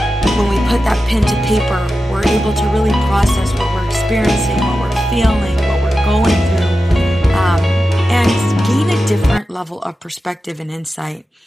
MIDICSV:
0, 0, Header, 1, 7, 480
1, 0, Start_track
1, 0, Tempo, 669643
1, 2315, Time_signature, 12, 3, 24, 8
1, 6721, End_track
2, 0, Start_track
2, 0, Title_t, "Lead electric guitar"
2, 0, Program_c, 0, 29
2, 0, Note_on_c, 0, 80, 76
2, 173, Note_off_c, 0, 80, 0
2, 195, Note_on_c, 0, 83, 91
2, 874, Note_off_c, 0, 83, 0
2, 909, Note_on_c, 0, 80, 79
2, 1125, Note_off_c, 0, 80, 0
2, 1149, Note_on_c, 0, 73, 85
2, 1365, Note_off_c, 0, 73, 0
2, 1625, Note_on_c, 0, 80, 89
2, 2076, Note_off_c, 0, 80, 0
2, 2105, Note_on_c, 0, 83, 73
2, 2323, Note_off_c, 0, 83, 0
2, 2357, Note_on_c, 0, 85, 74
2, 2570, Note_off_c, 0, 85, 0
2, 2584, Note_on_c, 0, 83, 74
2, 2803, Note_off_c, 0, 83, 0
2, 2828, Note_on_c, 0, 76, 84
2, 3045, Note_off_c, 0, 76, 0
2, 3074, Note_on_c, 0, 80, 86
2, 3288, Note_off_c, 0, 80, 0
2, 3312, Note_on_c, 0, 83, 78
2, 3527, Note_off_c, 0, 83, 0
2, 3557, Note_on_c, 0, 80, 88
2, 3770, Note_off_c, 0, 80, 0
2, 3796, Note_on_c, 0, 73, 83
2, 4009, Note_off_c, 0, 73, 0
2, 4033, Note_on_c, 0, 76, 77
2, 4247, Note_off_c, 0, 76, 0
2, 4281, Note_on_c, 0, 80, 81
2, 4491, Note_off_c, 0, 80, 0
2, 4525, Note_on_c, 0, 76, 77
2, 4733, Note_off_c, 0, 76, 0
2, 4746, Note_on_c, 0, 71, 77
2, 4963, Note_off_c, 0, 71, 0
2, 4988, Note_on_c, 0, 73, 76
2, 5204, Note_off_c, 0, 73, 0
2, 5232, Note_on_c, 0, 76, 79
2, 5446, Note_off_c, 0, 76, 0
2, 5475, Note_on_c, 0, 73, 70
2, 5687, Note_off_c, 0, 73, 0
2, 5726, Note_on_c, 0, 66, 82
2, 5932, Note_off_c, 0, 66, 0
2, 5958, Note_on_c, 0, 66, 98
2, 6401, Note_off_c, 0, 66, 0
2, 6666, Note_on_c, 0, 78, 75
2, 6721, Note_off_c, 0, 78, 0
2, 6721, End_track
3, 0, Start_track
3, 0, Title_t, "Tonewheel organ"
3, 0, Program_c, 1, 16
3, 0, Note_on_c, 1, 65, 66
3, 0, Note_on_c, 1, 71, 58
3, 0, Note_on_c, 1, 73, 70
3, 2292, Note_off_c, 1, 65, 0
3, 2292, Note_off_c, 1, 71, 0
3, 2292, Note_off_c, 1, 73, 0
3, 2327, Note_on_c, 1, 76, 59
3, 2329, Note_on_c, 1, 66, 53
3, 2335, Note_on_c, 1, 60, 56
3, 2559, Note_on_c, 1, 65, 66
3, 2560, Note_on_c, 1, 71, 70
3, 2560, Note_on_c, 1, 73, 62
3, 2561, Note_off_c, 1, 76, 0
3, 2562, Note_off_c, 1, 66, 0
3, 2565, Note_off_c, 1, 60, 0
3, 5169, Note_off_c, 1, 65, 0
3, 5170, Note_off_c, 1, 71, 0
3, 5170, Note_off_c, 1, 73, 0
3, 5184, Note_on_c, 1, 64, 56
3, 5184, Note_on_c, 1, 68, 62
3, 5189, Note_on_c, 1, 70, 61
3, 6721, Note_off_c, 1, 64, 0
3, 6721, Note_off_c, 1, 68, 0
3, 6721, Note_off_c, 1, 70, 0
3, 6721, End_track
4, 0, Start_track
4, 0, Title_t, "Upright piano"
4, 0, Program_c, 2, 0
4, 0, Note_on_c, 2, 65, 50
4, 0, Note_on_c, 2, 68, 44
4, 0, Note_on_c, 2, 71, 49
4, 0, Note_on_c, 2, 75, 59
4, 91, Note_off_c, 2, 68, 0
4, 93, Note_off_c, 2, 65, 0
4, 96, Note_off_c, 2, 71, 0
4, 98, Note_off_c, 2, 75, 0
4, 145, Note_on_c, 2, 65, 49
4, 152, Note_on_c, 2, 68, 40
4, 156, Note_on_c, 2, 71, 45
4, 161, Note_on_c, 2, 75, 54
4, 329, Note_off_c, 2, 65, 0
4, 333, Note_off_c, 2, 68, 0
4, 334, Note_off_c, 2, 71, 0
4, 337, Note_off_c, 2, 75, 0
4, 394, Note_on_c, 2, 65, 46
4, 403, Note_on_c, 2, 68, 47
4, 405, Note_on_c, 2, 71, 40
4, 407, Note_on_c, 2, 75, 54
4, 574, Note_off_c, 2, 65, 0
4, 578, Note_off_c, 2, 68, 0
4, 579, Note_off_c, 2, 71, 0
4, 580, Note_off_c, 2, 75, 0
4, 629, Note_on_c, 2, 65, 51
4, 634, Note_on_c, 2, 68, 47
4, 639, Note_on_c, 2, 71, 45
4, 642, Note_on_c, 2, 75, 56
4, 811, Note_off_c, 2, 65, 0
4, 814, Note_off_c, 2, 68, 0
4, 817, Note_off_c, 2, 71, 0
4, 818, Note_off_c, 2, 75, 0
4, 871, Note_on_c, 2, 65, 53
4, 874, Note_on_c, 2, 68, 47
4, 876, Note_on_c, 2, 71, 52
4, 881, Note_on_c, 2, 75, 59
4, 1052, Note_off_c, 2, 65, 0
4, 1054, Note_off_c, 2, 68, 0
4, 1055, Note_off_c, 2, 71, 0
4, 1057, Note_off_c, 2, 75, 0
4, 1116, Note_on_c, 2, 65, 56
4, 1116, Note_on_c, 2, 68, 49
4, 1121, Note_on_c, 2, 71, 51
4, 1124, Note_on_c, 2, 75, 55
4, 1295, Note_off_c, 2, 65, 0
4, 1295, Note_off_c, 2, 68, 0
4, 1298, Note_off_c, 2, 71, 0
4, 1299, Note_off_c, 2, 75, 0
4, 1354, Note_on_c, 2, 65, 51
4, 1357, Note_on_c, 2, 68, 46
4, 1365, Note_on_c, 2, 75, 58
4, 1368, Note_on_c, 2, 71, 45
4, 1534, Note_off_c, 2, 65, 0
4, 1536, Note_off_c, 2, 68, 0
4, 1540, Note_off_c, 2, 75, 0
4, 1541, Note_off_c, 2, 71, 0
4, 1595, Note_on_c, 2, 65, 53
4, 1600, Note_on_c, 2, 68, 46
4, 1604, Note_on_c, 2, 71, 43
4, 1604, Note_on_c, 2, 75, 52
4, 1775, Note_off_c, 2, 65, 0
4, 1777, Note_off_c, 2, 68, 0
4, 1779, Note_off_c, 2, 71, 0
4, 1779, Note_off_c, 2, 75, 0
4, 1829, Note_on_c, 2, 68, 46
4, 1831, Note_on_c, 2, 65, 47
4, 1834, Note_on_c, 2, 71, 49
4, 1838, Note_on_c, 2, 75, 56
4, 2012, Note_off_c, 2, 68, 0
4, 2013, Note_off_c, 2, 65, 0
4, 2015, Note_off_c, 2, 71, 0
4, 2017, Note_off_c, 2, 75, 0
4, 2062, Note_on_c, 2, 65, 45
4, 2063, Note_on_c, 2, 68, 42
4, 2064, Note_on_c, 2, 71, 43
4, 2068, Note_on_c, 2, 73, 50
4, 2248, Note_off_c, 2, 65, 0
4, 2249, Note_off_c, 2, 68, 0
4, 2249, Note_off_c, 2, 71, 0
4, 2251, Note_off_c, 2, 73, 0
4, 2299, Note_on_c, 2, 65, 55
4, 2304, Note_on_c, 2, 68, 54
4, 2306, Note_on_c, 2, 71, 51
4, 2310, Note_on_c, 2, 75, 65
4, 2487, Note_off_c, 2, 65, 0
4, 2490, Note_off_c, 2, 68, 0
4, 2490, Note_off_c, 2, 71, 0
4, 2492, Note_off_c, 2, 75, 0
4, 2541, Note_on_c, 2, 68, 42
4, 2542, Note_on_c, 2, 65, 49
4, 2544, Note_on_c, 2, 71, 40
4, 2552, Note_on_c, 2, 77, 56
4, 2728, Note_off_c, 2, 65, 0
4, 2728, Note_off_c, 2, 68, 0
4, 2729, Note_off_c, 2, 71, 0
4, 2734, Note_off_c, 2, 77, 0
4, 2769, Note_on_c, 2, 65, 50
4, 2775, Note_on_c, 2, 68, 50
4, 2781, Note_on_c, 2, 71, 48
4, 2783, Note_on_c, 2, 75, 56
4, 2962, Note_off_c, 2, 65, 0
4, 2965, Note_off_c, 2, 68, 0
4, 2968, Note_off_c, 2, 71, 0
4, 2969, Note_off_c, 2, 75, 0
4, 3017, Note_on_c, 2, 68, 41
4, 3018, Note_on_c, 2, 65, 44
4, 3023, Note_on_c, 2, 71, 42
4, 3028, Note_on_c, 2, 75, 53
4, 3206, Note_off_c, 2, 68, 0
4, 3207, Note_off_c, 2, 65, 0
4, 3209, Note_off_c, 2, 71, 0
4, 3212, Note_off_c, 2, 75, 0
4, 3250, Note_on_c, 2, 65, 50
4, 3256, Note_on_c, 2, 68, 48
4, 3262, Note_on_c, 2, 71, 45
4, 3267, Note_on_c, 2, 75, 55
4, 3443, Note_off_c, 2, 65, 0
4, 3445, Note_off_c, 2, 68, 0
4, 3449, Note_off_c, 2, 71, 0
4, 3451, Note_off_c, 2, 75, 0
4, 3500, Note_on_c, 2, 65, 48
4, 3502, Note_on_c, 2, 68, 44
4, 3505, Note_on_c, 2, 71, 49
4, 3510, Note_on_c, 2, 75, 52
4, 3688, Note_off_c, 2, 65, 0
4, 3688, Note_off_c, 2, 68, 0
4, 3690, Note_off_c, 2, 71, 0
4, 3692, Note_off_c, 2, 75, 0
4, 3738, Note_on_c, 2, 65, 47
4, 3738, Note_on_c, 2, 68, 48
4, 3746, Note_on_c, 2, 73, 60
4, 3747, Note_on_c, 2, 71, 48
4, 3926, Note_off_c, 2, 65, 0
4, 3926, Note_off_c, 2, 68, 0
4, 3930, Note_off_c, 2, 73, 0
4, 3931, Note_off_c, 2, 71, 0
4, 3982, Note_on_c, 2, 65, 54
4, 3989, Note_on_c, 2, 71, 49
4, 3991, Note_on_c, 2, 68, 46
4, 3996, Note_on_c, 2, 75, 59
4, 4168, Note_off_c, 2, 65, 0
4, 4172, Note_off_c, 2, 71, 0
4, 4173, Note_off_c, 2, 68, 0
4, 4175, Note_off_c, 2, 75, 0
4, 4220, Note_on_c, 2, 65, 49
4, 4224, Note_on_c, 2, 68, 46
4, 4228, Note_on_c, 2, 71, 46
4, 4234, Note_on_c, 2, 75, 53
4, 4407, Note_off_c, 2, 65, 0
4, 4409, Note_off_c, 2, 68, 0
4, 4411, Note_off_c, 2, 71, 0
4, 4414, Note_off_c, 2, 75, 0
4, 4456, Note_on_c, 2, 65, 47
4, 4460, Note_on_c, 2, 68, 42
4, 4464, Note_on_c, 2, 71, 45
4, 4469, Note_on_c, 2, 75, 51
4, 4645, Note_off_c, 2, 65, 0
4, 4647, Note_off_c, 2, 68, 0
4, 4649, Note_off_c, 2, 71, 0
4, 4652, Note_off_c, 2, 75, 0
4, 4694, Note_on_c, 2, 65, 47
4, 4697, Note_on_c, 2, 68, 46
4, 4700, Note_on_c, 2, 71, 45
4, 4701, Note_on_c, 2, 75, 50
4, 4884, Note_off_c, 2, 65, 0
4, 4885, Note_off_c, 2, 68, 0
4, 4887, Note_off_c, 2, 71, 0
4, 4888, Note_off_c, 2, 75, 0
4, 4937, Note_on_c, 2, 65, 46
4, 4937, Note_on_c, 2, 68, 46
4, 4943, Note_on_c, 2, 71, 45
4, 4949, Note_on_c, 2, 75, 55
4, 5125, Note_off_c, 2, 65, 0
4, 5125, Note_off_c, 2, 68, 0
4, 5128, Note_off_c, 2, 71, 0
4, 5131, Note_off_c, 2, 75, 0
4, 5171, Note_on_c, 2, 64, 52
4, 5173, Note_on_c, 2, 68, 51
4, 5181, Note_on_c, 2, 70, 52
4, 5184, Note_on_c, 2, 73, 63
4, 5362, Note_off_c, 2, 64, 0
4, 5363, Note_off_c, 2, 68, 0
4, 5367, Note_off_c, 2, 70, 0
4, 5369, Note_off_c, 2, 73, 0
4, 5421, Note_on_c, 2, 64, 51
4, 5425, Note_on_c, 2, 68, 46
4, 5430, Note_on_c, 2, 73, 55
4, 5433, Note_on_c, 2, 70, 45
4, 5607, Note_off_c, 2, 64, 0
4, 5609, Note_off_c, 2, 68, 0
4, 5612, Note_off_c, 2, 73, 0
4, 5613, Note_off_c, 2, 70, 0
4, 5656, Note_on_c, 2, 64, 48
4, 5662, Note_on_c, 2, 68, 46
4, 5664, Note_on_c, 2, 70, 46
4, 5670, Note_on_c, 2, 73, 57
4, 5844, Note_off_c, 2, 64, 0
4, 5847, Note_off_c, 2, 68, 0
4, 5848, Note_off_c, 2, 70, 0
4, 5851, Note_off_c, 2, 73, 0
4, 5897, Note_on_c, 2, 68, 45
4, 5901, Note_on_c, 2, 64, 44
4, 5903, Note_on_c, 2, 70, 41
4, 5911, Note_on_c, 2, 75, 49
4, 6085, Note_off_c, 2, 68, 0
4, 6086, Note_off_c, 2, 64, 0
4, 6087, Note_off_c, 2, 70, 0
4, 6091, Note_off_c, 2, 75, 0
4, 6127, Note_on_c, 2, 64, 50
4, 6134, Note_on_c, 2, 68, 46
4, 6141, Note_on_c, 2, 70, 43
4, 6142, Note_on_c, 2, 73, 58
4, 6319, Note_off_c, 2, 64, 0
4, 6323, Note_off_c, 2, 68, 0
4, 6326, Note_off_c, 2, 70, 0
4, 6327, Note_off_c, 2, 73, 0
4, 6374, Note_on_c, 2, 68, 42
4, 6375, Note_on_c, 2, 64, 49
4, 6377, Note_on_c, 2, 70, 43
4, 6383, Note_on_c, 2, 73, 58
4, 6562, Note_off_c, 2, 68, 0
4, 6563, Note_off_c, 2, 64, 0
4, 6564, Note_off_c, 2, 70, 0
4, 6567, Note_off_c, 2, 73, 0
4, 6606, Note_on_c, 2, 64, 54
4, 6608, Note_on_c, 2, 68, 50
4, 6616, Note_on_c, 2, 70, 47
4, 6620, Note_on_c, 2, 73, 58
4, 6721, Note_off_c, 2, 64, 0
4, 6721, Note_off_c, 2, 68, 0
4, 6721, Note_off_c, 2, 70, 0
4, 6721, Note_off_c, 2, 73, 0
4, 6721, End_track
5, 0, Start_track
5, 0, Title_t, "Clean electric guitar"
5, 0, Program_c, 3, 27
5, 154, Note_on_c, 3, 65, 52
5, 166, Note_on_c, 3, 59, 51
5, 172, Note_on_c, 3, 56, 41
5, 298, Note_off_c, 3, 65, 0
5, 303, Note_off_c, 3, 59, 0
5, 306, Note_off_c, 3, 56, 0
5, 407, Note_on_c, 3, 49, 50
5, 411, Note_on_c, 3, 56, 53
5, 417, Note_on_c, 3, 59, 54
5, 424, Note_on_c, 3, 65, 60
5, 544, Note_off_c, 3, 49, 0
5, 546, Note_off_c, 3, 56, 0
5, 549, Note_off_c, 3, 59, 0
5, 553, Note_off_c, 3, 65, 0
5, 879, Note_on_c, 3, 56, 77
5, 880, Note_on_c, 3, 49, 66
5, 884, Note_on_c, 3, 59, 80
5, 885, Note_on_c, 3, 65, 75
5, 1020, Note_off_c, 3, 56, 0
5, 1021, Note_off_c, 3, 49, 0
5, 1023, Note_off_c, 3, 59, 0
5, 1023, Note_off_c, 3, 65, 0
5, 1605, Note_on_c, 3, 65, 56
5, 1616, Note_on_c, 3, 59, 46
5, 1622, Note_on_c, 3, 56, 39
5, 1744, Note_off_c, 3, 65, 0
5, 1750, Note_off_c, 3, 59, 0
5, 1753, Note_off_c, 3, 56, 0
5, 2073, Note_on_c, 3, 65, 51
5, 2082, Note_on_c, 3, 59, 50
5, 2090, Note_on_c, 3, 56, 44
5, 2218, Note_off_c, 3, 65, 0
5, 2223, Note_off_c, 3, 59, 0
5, 2226, Note_off_c, 3, 56, 0
5, 2317, Note_on_c, 3, 49, 56
5, 2324, Note_on_c, 3, 56, 59
5, 2324, Note_on_c, 3, 65, 72
5, 2325, Note_on_c, 3, 59, 77
5, 2460, Note_off_c, 3, 49, 0
5, 2463, Note_off_c, 3, 65, 0
5, 2464, Note_off_c, 3, 56, 0
5, 2464, Note_off_c, 3, 59, 0
5, 3028, Note_on_c, 3, 65, 59
5, 3038, Note_on_c, 3, 59, 51
5, 3044, Note_on_c, 3, 56, 44
5, 3176, Note_off_c, 3, 65, 0
5, 3181, Note_off_c, 3, 59, 0
5, 3184, Note_off_c, 3, 56, 0
5, 3266, Note_on_c, 3, 49, 48
5, 3272, Note_on_c, 3, 56, 53
5, 3280, Note_on_c, 3, 65, 52
5, 3281, Note_on_c, 3, 59, 57
5, 3415, Note_off_c, 3, 49, 0
5, 3418, Note_off_c, 3, 56, 0
5, 3422, Note_off_c, 3, 59, 0
5, 3422, Note_off_c, 3, 65, 0
5, 3755, Note_on_c, 3, 49, 71
5, 3755, Note_on_c, 3, 56, 72
5, 3758, Note_on_c, 3, 59, 71
5, 3762, Note_on_c, 3, 65, 81
5, 3899, Note_off_c, 3, 49, 0
5, 3899, Note_off_c, 3, 56, 0
5, 3901, Note_off_c, 3, 59, 0
5, 3903, Note_off_c, 3, 65, 0
5, 4479, Note_on_c, 3, 65, 51
5, 4487, Note_on_c, 3, 59, 42
5, 4492, Note_on_c, 3, 56, 41
5, 4621, Note_off_c, 3, 65, 0
5, 4624, Note_off_c, 3, 59, 0
5, 4627, Note_off_c, 3, 56, 0
5, 4958, Note_on_c, 3, 65, 46
5, 4969, Note_on_c, 3, 59, 49
5, 4974, Note_on_c, 3, 56, 41
5, 5100, Note_off_c, 3, 65, 0
5, 5105, Note_off_c, 3, 59, 0
5, 5108, Note_off_c, 3, 56, 0
5, 5189, Note_on_c, 3, 54, 64
5, 5193, Note_on_c, 3, 61, 64
5, 5196, Note_on_c, 3, 64, 61
5, 5200, Note_on_c, 3, 70, 73
5, 5335, Note_off_c, 3, 54, 0
5, 5337, Note_off_c, 3, 61, 0
5, 5338, Note_off_c, 3, 64, 0
5, 5341, Note_off_c, 3, 70, 0
5, 5905, Note_on_c, 3, 70, 58
5, 5911, Note_on_c, 3, 64, 54
5, 5917, Note_on_c, 3, 61, 46
5, 6052, Note_off_c, 3, 70, 0
5, 6056, Note_off_c, 3, 64, 0
5, 6058, Note_off_c, 3, 61, 0
5, 6134, Note_on_c, 3, 54, 50
5, 6144, Note_on_c, 3, 61, 51
5, 6149, Note_on_c, 3, 64, 52
5, 6150, Note_on_c, 3, 70, 54
5, 6287, Note_off_c, 3, 54, 0
5, 6292, Note_off_c, 3, 61, 0
5, 6295, Note_off_c, 3, 64, 0
5, 6295, Note_off_c, 3, 70, 0
5, 6619, Note_on_c, 3, 54, 68
5, 6624, Note_on_c, 3, 61, 72
5, 6631, Note_on_c, 3, 64, 75
5, 6633, Note_on_c, 3, 70, 73
5, 6721, Note_off_c, 3, 54, 0
5, 6721, Note_off_c, 3, 61, 0
5, 6721, Note_off_c, 3, 64, 0
5, 6721, Note_off_c, 3, 70, 0
5, 6721, End_track
6, 0, Start_track
6, 0, Title_t, "Fingered electric bass"
6, 0, Program_c, 4, 33
6, 0, Note_on_c, 4, 32, 73
6, 136, Note_off_c, 4, 32, 0
6, 163, Note_on_c, 4, 34, 86
6, 858, Note_off_c, 4, 34, 0
6, 881, Note_on_c, 4, 35, 80
6, 1577, Note_off_c, 4, 35, 0
6, 1605, Note_on_c, 4, 37, 98
6, 2299, Note_off_c, 4, 37, 0
6, 2314, Note_on_c, 4, 32, 77
6, 3013, Note_off_c, 4, 32, 0
6, 3047, Note_on_c, 4, 35, 81
6, 3740, Note_off_c, 4, 35, 0
6, 3757, Note_on_c, 4, 37, 79
6, 4454, Note_off_c, 4, 37, 0
6, 4470, Note_on_c, 4, 41, 84
6, 5170, Note_off_c, 4, 41, 0
6, 5190, Note_on_c, 4, 42, 71
6, 5889, Note_off_c, 4, 42, 0
6, 5915, Note_on_c, 4, 44, 85
6, 6611, Note_off_c, 4, 44, 0
6, 6627, Note_on_c, 4, 46, 70
6, 6721, Note_off_c, 4, 46, 0
6, 6721, End_track
7, 0, Start_track
7, 0, Title_t, "Drums"
7, 162, Note_on_c, 9, 51, 78
7, 182, Note_on_c, 9, 38, 93
7, 234, Note_off_c, 9, 51, 0
7, 254, Note_off_c, 9, 38, 0
7, 403, Note_on_c, 9, 51, 49
7, 474, Note_off_c, 9, 51, 0
7, 643, Note_on_c, 9, 51, 53
7, 663, Note_on_c, 9, 38, 31
7, 715, Note_off_c, 9, 51, 0
7, 735, Note_off_c, 9, 38, 0
7, 878, Note_on_c, 9, 36, 96
7, 878, Note_on_c, 9, 51, 72
7, 949, Note_off_c, 9, 36, 0
7, 949, Note_off_c, 9, 51, 0
7, 1121, Note_on_c, 9, 51, 56
7, 1193, Note_off_c, 9, 51, 0
7, 1353, Note_on_c, 9, 51, 54
7, 1425, Note_off_c, 9, 51, 0
7, 1596, Note_on_c, 9, 51, 75
7, 1616, Note_on_c, 9, 38, 105
7, 1668, Note_off_c, 9, 51, 0
7, 1688, Note_off_c, 9, 38, 0
7, 1834, Note_on_c, 9, 51, 50
7, 1906, Note_off_c, 9, 51, 0
7, 2076, Note_on_c, 9, 51, 57
7, 2148, Note_off_c, 9, 51, 0
7, 2314, Note_on_c, 9, 51, 78
7, 2317, Note_on_c, 9, 36, 101
7, 2386, Note_off_c, 9, 51, 0
7, 2389, Note_off_c, 9, 36, 0
7, 2556, Note_on_c, 9, 51, 58
7, 2628, Note_off_c, 9, 51, 0
7, 2798, Note_on_c, 9, 51, 58
7, 2870, Note_off_c, 9, 51, 0
7, 3042, Note_on_c, 9, 51, 74
7, 3062, Note_on_c, 9, 38, 101
7, 3114, Note_off_c, 9, 51, 0
7, 3134, Note_off_c, 9, 38, 0
7, 3285, Note_on_c, 9, 51, 60
7, 3356, Note_off_c, 9, 51, 0
7, 3524, Note_on_c, 9, 51, 59
7, 3544, Note_on_c, 9, 38, 31
7, 3595, Note_off_c, 9, 51, 0
7, 3615, Note_off_c, 9, 38, 0
7, 3758, Note_on_c, 9, 36, 86
7, 3759, Note_on_c, 9, 51, 73
7, 3830, Note_off_c, 9, 36, 0
7, 3831, Note_off_c, 9, 51, 0
7, 4001, Note_on_c, 9, 51, 62
7, 4073, Note_off_c, 9, 51, 0
7, 4238, Note_on_c, 9, 51, 56
7, 4309, Note_off_c, 9, 51, 0
7, 4476, Note_on_c, 9, 51, 74
7, 4496, Note_on_c, 9, 38, 109
7, 4547, Note_off_c, 9, 51, 0
7, 4567, Note_off_c, 9, 38, 0
7, 4715, Note_on_c, 9, 51, 50
7, 4786, Note_off_c, 9, 51, 0
7, 4953, Note_on_c, 9, 36, 69
7, 4953, Note_on_c, 9, 51, 53
7, 5024, Note_off_c, 9, 36, 0
7, 5024, Note_off_c, 9, 51, 0
7, 5192, Note_on_c, 9, 36, 103
7, 5192, Note_on_c, 9, 51, 73
7, 5263, Note_off_c, 9, 36, 0
7, 5264, Note_off_c, 9, 51, 0
7, 5432, Note_on_c, 9, 51, 54
7, 5503, Note_off_c, 9, 51, 0
7, 5674, Note_on_c, 9, 51, 61
7, 5745, Note_off_c, 9, 51, 0
7, 5907, Note_on_c, 9, 51, 77
7, 5928, Note_on_c, 9, 38, 99
7, 5979, Note_off_c, 9, 51, 0
7, 5999, Note_off_c, 9, 38, 0
7, 6155, Note_on_c, 9, 51, 54
7, 6227, Note_off_c, 9, 51, 0
7, 6390, Note_on_c, 9, 51, 58
7, 6410, Note_on_c, 9, 38, 31
7, 6462, Note_off_c, 9, 51, 0
7, 6482, Note_off_c, 9, 38, 0
7, 6625, Note_on_c, 9, 51, 84
7, 6626, Note_on_c, 9, 36, 97
7, 6697, Note_off_c, 9, 36, 0
7, 6697, Note_off_c, 9, 51, 0
7, 6721, End_track
0, 0, End_of_file